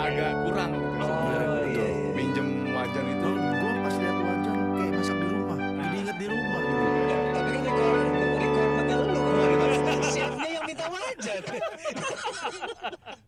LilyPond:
<<
  \new Staff \with { instrumentName = "Trumpet section" } { \time 3/4 \key d \major \tempo 4 = 86 fis''8. d''16 b'2 | b'8. d''16 d''8. fis''16 \tuplet 3/2 { a''8 g''8 d''8 } | g''8. e''16 d''4 \tuplet 3/2 { g''8 g''8 g''8 } | a''4. fis''8 \tuplet 3/2 { b''8 fis''8 a''8 } |
a''8. fis''16 fis''4 r4 | }
  \new Staff \with { instrumentName = "French horn section" } { \time 3/4 \key d \major << { a'2.~ | a'4 g'2~ | g'2. | a'2 a'4 |
a'4 a'2 | } \\ { d'2. | d'2.~ | d'2. | d'2 d'4 |
d'4 d'2 | } >> }
  \new Staff \with { instrumentName = "Trombone section" } { \clef bass \time 3/4 \key d \major <fis a>2. | <g b>2.~ | <g b>2. | <fis b>2 <fis b>4 |
<fis b>4 <fis b>2 | }
  \new Staff \with { instrumentName = "Tuba" } { \clef bass \time 3/4 \key d \major d,2. | g,2.~ | g,2. | d,2.~ |
d,2. | }
>>